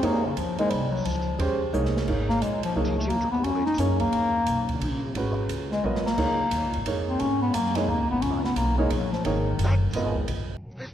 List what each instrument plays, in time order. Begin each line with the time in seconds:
Already playing: grand piano G#3 C#4 G4 C5
0.02 upright bass F2, grand piano A#3 D#4 G#4 C#5, bass clarinet A#3, ride
0.25 bass clarinet C#3
0.37 upright bass D#2, bass clarinet F3, hi-hat pedal, ride
0.58 bass clarinet G#3, grand piano A#3 D#4 G#4 C5, ride
0.70 upright bass C2, bass clarinet G3, ride
0.91 bass clarinet F#3
1.05 upright bass C#2, bass clarinet F3, ride
1.39 upright bass D#2, grand piano G#3 C#4 G4 C5, ride
1.73 upright bass C2, grand piano A#3 D#4 G#4 C#5, hi-hat pedal, high tom
1.85 snare
1.97 snare
2.07 upright bass G#1, grand piano A#3 D#4 G#4 C#5, kick, crash
2.29 bass clarinet A#3, snare
2.41 upright bass A#1, bass clarinet G#3, hi-hat pedal, ride
2.63 bass clarinet F3, ride
2.76 upright bass C#2, bass clarinet F#3, grand piano A#3 D#4 G#4 C#5
2.97 bass clarinet A3
3.09 upright bass D#2, bass clarinet A#3, ride
3.31 bass clarinet B3
3.44 upright bass F2, bass clarinet C#4, ride
3.66 bass clarinet D#4, snare
3.78 upright bass F#2, grand piano A#3 D#4 G#4 C#5, bass clarinet C#4, hi-hat pedal, ride
4.00 bass clarinet A#3, kick, ride
4.12 upright bass D#2, ride
4.46 upright bass B1, hi-hat pedal, ride
4.69 kick, ride
4.80 upright bass A#1, ride
5.15 upright bass G#1, grand piano G#3 C#4 F#4 B4, ride
5.49 upright bass C#2, hi-hat pedal, ride
5.72 bass clarinet G#3, snare
5.83 upright bass A#1, bass clarinet F#3, grand piano B3 F4 A#4 D#5, high tom
5.95 snare
6.05 bass clarinet A#3, snare
6.17 upright bass C#2, grand piano A#3 D#4 G#4 C#5, kick, crash
6.51 upright bass D#2, hi-hat pedal, ride
6.63 upright bass C#2
6.73 upright bass G#1, ride
6.86 upright bass F2, grand piano A#3 D#4 G#4 C#5, ride
7.08 bass clarinet C4
7.20 upright bass G#2, bass clarinet C#4, ride
7.42 bass clarinet B3
7.53 upright bass F#2, bass clarinet A#3, hi-hat pedal, ride
7.66 snare
7.75 bass clarinet G#3, grand piano A#3 D#4 G#4 C#5, snare, ride
7.88 upright bass D#2, bass clarinet A#3
7.99 upright bass C#2
8.10 upright bass G#1, bass clarinet B3
8.22 upright bass C#2, bass clarinet C#4, ride
8.44 bass clarinet B3, snare
8.56 upright bass B1, bass clarinet A#3, hi-hat pedal, ride
8.78 bass clarinet G#3, grand piano A#3 D#4 G#4 C#5
8.90 upright bass A#1, bass clarinet F#3, ride
9.12 bass clarinet F3, snare
9.25 upright bass G#1, bass clarinet D#3, grand piano A#3 D#4 G#4 C#5, ride
9.59 upright bass F#1, hi-hat pedal, ride
9.93 upright bass G#1, grand piano B3 F4 A#4 D#5, ride
10.15 kick
10.28 upright bass A#1, ride